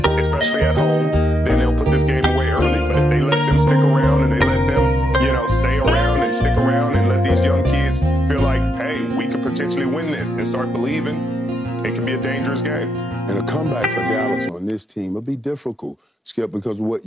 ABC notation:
X:1
M:4/4
L:1/16
Q:"Swing 16ths" 1/4=83
K:Bb
V:1 name="Clean electric guitar"
B2 e8 z2 G2 F2- | F2 B6 B4 c4 | F12- F2 z2 | z16 |
z12 G4 |]
V:2 name="Nylon-string guitar"
G z2 B G2 G z3 B z4 z | c z2 d c2 c z3 B z4 z | B z2 d c2 B z3 d z4 z | z16 |
z16 |]
V:3 name="Upright piano"
[B,EGe]6 z2 [B,EGe]6 [B,DFc]2- | [B,DFc]4 z4 [B,DFc]6 z2 | [B,CFc]6 z2 [B,CF_c=c]6 z2 | z16 |
z16 |]
V:4 name="Steel-string acoustic guitar"
z2 B,2 E2 B,2 E2 G2 E2 D,2 | D,2 B,2 C2 B,2 C2 F2 C2 F2 | z2 B,2 C2 B,2 C2 F2 C2 F2 | B,, B, C F F, C B, F B,, B, C F F, C B, F |
B,, B, C F F, C B, F B,, B, C F F, C B, F |]
V:5 name="Fingered electric bass" clef=bass
E,,2 z E,, E,2 E,,2 B,,,2 D,,2 E,,2 D,,2- | D,,2 z D,, D,2 D,,2 F,,,2 C,,4 A,,,2 | B,,,2 z B,,, B,,2 G,,2 F,,2 C,,2 E,,2 A,,,2 | z16 |
z16 |]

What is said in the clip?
especially at home, then they'll put this game away early. But if they let them stick around and they let them, you know, stay around and stick around and let these young kids feel like, hey, we could potentially win this and start believing, it can be a dangerous game. And a comeback for Dallas on this team will be difficult, Skip, because of what